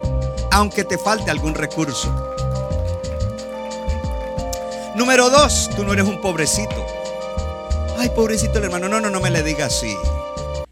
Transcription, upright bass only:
X:1
M:4/4
L:1/16
Q:1/4=90
K:Eblyd
V:1 name="Upright bass" clef=bass
C,, z B,,, E,, z3 B,,, z4 C,, z C,, z | F,, z E,, A,, z3 E,, z2 F,, z4 z | E,, z B,,, G,, z3 B,,, z4 E,, z E,, z | D,, z C,, F,, z3 C,, z4 D,, z D,, z |]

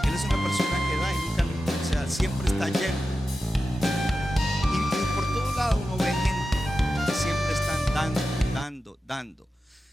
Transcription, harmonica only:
X:1
M:4/4
L:1/16
Q:1/4=111
K:C
V:1 name="Harmonica"
_b2 c'8 z6 | z12 g g g2 | _b2 d'8 z2 g b3- | _b g2 f d8 z4 |]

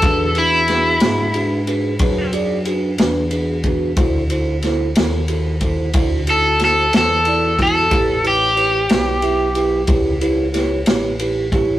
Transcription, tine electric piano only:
X:1
M:12/8
L:1/8
Q:3/8=61
K:Amix
V:1 name="Tine electric piano"
[DF^GB] [DFGB] [DFGB] [DFGB] [DFGB] [DFGB] [DFGB] [DFGd] [DFGB] [DFGB] [DFGB] [DFGB] | [EFA=c] [EFAc] [EFAc] [EFAc] [EFAc] [EFAc] [EFAc] [EFAc] [EFAc] [EFAc] [EFAd] [EFAc] | [EGBc] [EGBc] [EGBc] [EGBc] [EGBe] [EGBe] [EGBc] [EGBc] [EGBc] [EGBc] [EGBc] [EGBc] |]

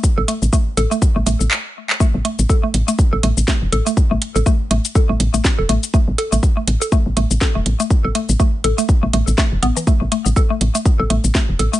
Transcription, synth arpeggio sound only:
X:1
M:4/4
L:1/16
Q:"Swing 16ths" 1/4=122
K:Ephr
V:1 name="Synth arpeggio sound"
z A A, z A, z A A, z A, A, z4 z | A, z A, z A A, z A, z A A, z A, z A A, | z A, z A A, z A, z A A, z A, z A A, z | A, z A A, z A, z A A, z A, z A A, z A, |
z A A, z A, z A A, z A, A, z A, z B, E, | A, z A, z A A, z A, z A A, z A, z A A, |]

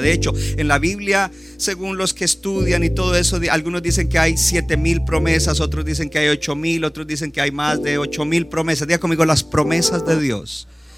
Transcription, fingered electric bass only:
X:1
M:6/8
L:1/8
Q:3/8=47
K:Gmix
V:1 name="Fingered electric bass" clef=bass
G,,,2 z4 | A,,,2 z B,,,2 C,, | D,,2 z4 | z6 |]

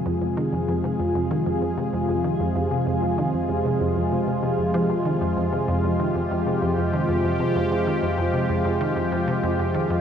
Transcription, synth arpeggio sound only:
X:1
M:4/4
L:1/16
Q:1/4=96
K:Fm
V:1 name="Synth arpeggio sound" clef=bass
F,, F,, E, F,, F,, C, F,, F,, E, F,, F,, C, F,, F,, E, F,, | F,, C, F,, F,, E, F,, F,, C, F,, F,, C, C, C, F,, F, C, | E, F,, F,, C, F,, F,, E, F,, F,, C, F,, F,, E, F,, F,, C, | F,, F,, E, F,, F,, C, F,, F,, E, F,, F,, C, F,, F,, E, F,, |]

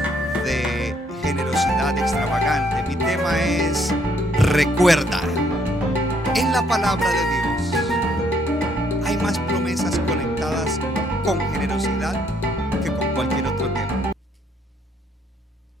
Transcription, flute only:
X:1
M:4/4
L:1/8
Q:1/4=204
K:Dm
V:1 name="Flute"
d6 z2 | z2 g a a g f g- | g3 z e ^c2 z | z8 |
z8 | z2 g a a g c' b- | b3 z ^g b2 z | z8 |
z8 | z8 | z8 | z8 |]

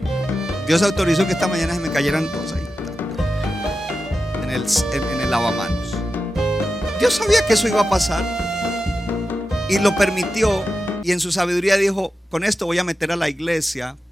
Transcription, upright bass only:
X:1
M:7/8
L:1/8
Q:1/4=133
K:Ablyd
V:1 name="Upright bass" clef=bass
C,,2 G,,2 C,,3 | B,,,2 F,,2 B,,,3 | A,,,2 E,,2 A,,,3 | B,,,2 F,,2 B,,,3 |
A,,,2 E,,2 A,,,3 | B,,,2 F,,2 B,,,3 | A,,,2 E,,2 A,,,3 |]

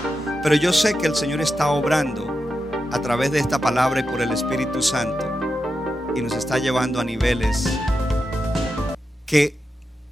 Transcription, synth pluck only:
X:1
M:4/4
L:1/8
Q:1/4=134
K:Gm
V:1 name="Synth pluck"
[DGB] [DGB] [DGB] [DGB] [DGB] [DGA] [DGc] [DGB] | [DGB] [DGB] [DGB] [DGB] [DGB] [DGB] [DGB] [DGB] | [EGc] [EGc] [EGc] [EGc] [EGc] [EGc] [EGc] [EGc] | [EGc] [EGc] [EGc] [EGA] [EGc] [EGc] [EGc] [EGc] |
[=EAc] [EAc] [EAc] [EAc] [EAc] [EAc] [EAc] [EAc] |]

